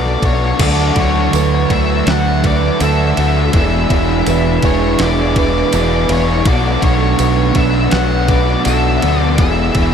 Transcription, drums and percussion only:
0.06 snare
0.23 kick, ride
0.59 kick, crash, ride
0.96 kick, ride
1.16 snare
1.33 ride, tambourine
1.70 kick, ride
2.07 snare, ride
2.44 kick, ride
2.80 ride, tambourine
3.17 ride
3.53 kick, ride
3.90 kick, ride
4.27 ride, tambourine
4.62 kick, ride
4.99 snare, ride
5.36 kick, ride
5.72 ride, tambourine
6.09 ride
6.46 kick, ride
6.82 kick, ride
7.19 ride, tambourine
7.55 kick, ride
7.91 snare, ride
8.28 kick, ride
8.65 ride, tambourine
9.02 ride
9.38 kick, ride
9.75 kick, ride

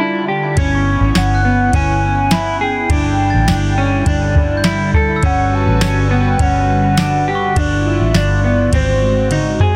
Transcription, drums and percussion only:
0.57 kick, ride
1.15 snare, ride, tambourine
1.73 kick, ride
2.31 snare, ride, tambourine
2.90 kick, ride
3.48 snare, ride, tambourine
4.06 kick, ride
4.35 kick
4.64 snare, ride, tambourine
4.94 kick
5.23 kick, ride
5.81 snare, ride, tambourine
6.39 kick, ride
6.97 snare, ride, tambourine
7.56 kick, ride
8.14 snare, ride, tambourine
8.73 kick, ride
9.31 high tom, ride
9.60 mid tom

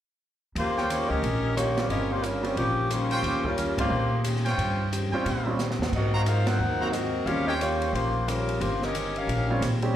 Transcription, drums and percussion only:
0.56 ride
0.78 snare
0.90 hi-hat pedal, ride
1.24 ride
1.57 cross-stick, hi-hat pedal, ride
1.77 snare, ride
1.90 ride
2.23 hi-hat pedal, ride
2.44 ride
2.57 ride
2.91 cross-stick, hi-hat pedal, ride
3.11 ride
3.24 ride
3.44 kick
3.58 hi-hat pedal, ride
3.78 kick, ride
4.24 cross-stick, hi-hat pedal, ride
4.36 snare
4.46 snare, ride
4.59 ride
4.93 hi-hat pedal, ride
5.26 ride
5.59 snare, hi-hat pedal
5.71 snare
5.82 snare
5.93 kick, crash
6.26 hi-hat pedal, ride
6.47 snare, ride
6.93 cross-stick, hi-hat pedal, ride
7.27 ride
7.61 hi-hat pedal, ride
7.82 ride
7.95 ride
8.28 cross-stick, hi-hat pedal, ride
8.49 ride
8.61 ride
8.82 snare
8.95 hi-hat pedal, ride
9.16 ride
9.29 ride
9.62 cross-stick, hi-hat pedal, ride
9.82 ride

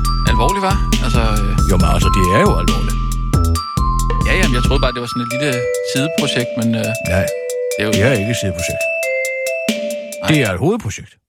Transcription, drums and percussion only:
0.05 closed hi-hat
0.27 kick, closed hi-hat
0.49 closed hi-hat
0.71 kick, closed hi-hat
0.92 snare, closed hi-hat
1.14 kick, closed hi-hat
1.36 closed hi-hat
1.58 kick, closed hi-hat, open hi-hat
1.69 closed hi-hat
1.80 kick, closed hi-hat
2.02 kick, closed hi-hat
2.24 closed hi-hat
2.46 kick, closed hi-hat
2.68 snare, closed hi-hat
2.90 closed hi-hat
3.12 closed hi-hat
3.34 kick, closed hi-hat
3.45 closed hi-hat
3.55 closed hi-hat
3.77 kick, closed hi-hat
3.99 closed hi-hat
4.10 cross-stick
4.21 kick, open hi-hat
4.43 snare, closed hi-hat
4.65 kick, closed hi-hat
5.30 closed hi-hat
5.52 closed hi-hat
5.74 closed hi-hat
5.96 closed hi-hat
6.18 snare, closed hi-hat
6.40 closed hi-hat
6.62 closed hi-hat
6.84 closed hi-hat
6.95 closed hi-hat
7.06 closed hi-hat
7.28 closed hi-hat
7.50 closed hi-hat
7.71 closed hi-hat
7.93 snare, closed hi-hat
8.15 closed hi-hat
8.37 closed hi-hat
8.59 closed hi-hat, open hi-hat
8.70 closed hi-hat
8.81 closed hi-hat
9.03 closed hi-hat
9.25 closed hi-hat
9.47 closed hi-hat
9.69 snare, closed hi-hat
9.90 closed hi-hat
10.12 closed hi-hat
10.34 closed hi-hat
10.45 closed hi-hat

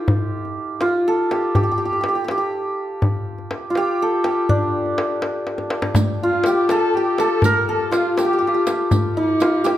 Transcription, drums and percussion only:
0.08 tombak dum
0.45 tombak ka
0.81 tombak tek
1.31 tombak tek
1.55 tombak dum
1.92 tombak ka
2.04 tombak tek
2.28 tombak tek
3.02 tombak dum
3.38 tombak ka
3.51 tombak tek
3.75 tombak tek
4.24 tombak tek
4.49 tombak dum
4.86 tombak ka
4.98 tombak tek
5.22 tombak tek
5.47 tombak tek
5.58 tombak ka
5.70 tombak tek
5.82 tombak ka
5.95 riq, tombak dum
6.33 tombak ka
6.44 riq, tombak tek
6.69 riq, tombak tek
6.94 tombak ka
7.18 riq, tombak tek
7.42 riq, tombak dum
7.80 tombak ka
7.92 riq, tombak tek
8.18 riq, tombak tek
8.42 tombak ka
8.67 riq, tombak tek
8.91 riq, tombak dum
9.29 tombak ka
9.40 riq, tombak tek
9.65 riq, tombak tek

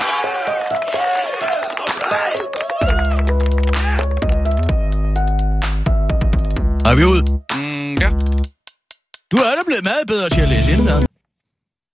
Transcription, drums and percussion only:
0.00 clap, closed hi-hat
0.24 closed hi-hat
0.47 closed hi-hat
0.70 closed hi-hat
0.76 closed hi-hat
0.82 closed hi-hat
0.88 closed hi-hat
0.94 closed hi-hat
1.17 closed hi-hat
1.41 closed hi-hat
1.64 closed hi-hat
1.88 clap, closed hi-hat
2.11 closed hi-hat
2.35 closed hi-hat
2.58 closed hi-hat, open hi-hat
2.70 closed hi-hat
2.81 kick, closed hi-hat
3.05 closed hi-hat
3.28 closed hi-hat
3.40 closed hi-hat
3.52 closed hi-hat
3.75 clap, closed hi-hat
3.99 closed hi-hat
4.22 kick, closed hi-hat
4.46 closed hi-hat
4.51 closed hi-hat
4.57 closed hi-hat
4.63 closed hi-hat
4.69 kick, closed hi-hat
4.92 closed hi-hat
5.16 closed hi-hat
5.28 closed hi-hat
5.39 closed hi-hat
5.63 clap, closed hi-hat
5.86 kick, closed hi-hat
6.10 kick, closed hi-hat
6.21 kick
6.33 kick, closed hi-hat
6.39 closed hi-hat
6.45 closed hi-hat
6.51 closed hi-hat
6.56 kick, closed hi-hat
6.80 closed hi-hat
7.03 closed hi-hat
7.15 closed hi-hat
7.27 closed hi-hat
7.50 clap, closed hi-hat
7.74 closed hi-hat
7.97 kick, closed hi-hat
8.21 closed hi-hat
8.26 closed hi-hat
8.32 closed hi-hat
8.38 closed hi-hat
8.44 closed hi-hat
8.67 closed hi-hat
8.91 closed hi-hat
9.14 closed hi-hat
9.38 clap, closed hi-hat
9.61 closed hi-hat
9.85 closed hi-hat
10.08 closed hi-hat, open hi-hat
10.20 closed hi-hat
10.31 kick, closed hi-hat, crash
10.55 closed hi-hat
10.78 closed hi-hat
10.90 closed hi-hat
11.02 closed hi-hat

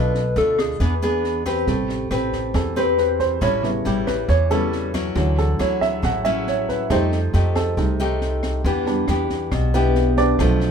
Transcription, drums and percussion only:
0.15 snare
0.37 snare
0.58 kick, cross-stick, snare
0.80 kick, snare
1.02 snare
1.24 snare
1.45 kick, cross-stick, snare
1.67 kick, snare
1.89 snare
2.11 cross-stick, snare
2.32 kick, snare
2.54 kick, cross-stick, snare
2.76 snare
2.98 snare
3.19 kick, snare
3.41 kick, cross-stick, snare
3.64 snare
3.85 snare
4.07 kick, cross-stick, snare
4.28 kick, snare
4.50 snare
4.73 snare
4.94 kick, cross-stick, snare
5.16 kick, snare
5.38 snare
5.60 cross-stick, snare
5.81 kick, snare
6.03 kick, cross-stick, snare
6.25 snare
6.47 snare
6.68 kick, snare
6.90 kick, cross-stick, snare
7.12 snare
7.34 snare
7.55 kick, cross-stick, snare
7.77 kick, snare
7.99 snare
8.21 snare
8.43 kick, cross-stick, snare
8.64 kick, snare
8.86 snare
9.08 cross-stick, snare
9.30 kick, snare
9.51 kick, cross-stick, snare
9.74 snare
9.95 snare
10.17 kick, snare
10.39 kick, cross-stick, snare
10.61 snare

